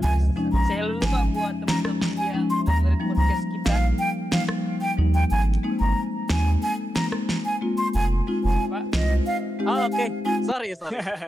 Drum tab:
SD |------o---oro---|------o---or----|------o---oro---|------o---------|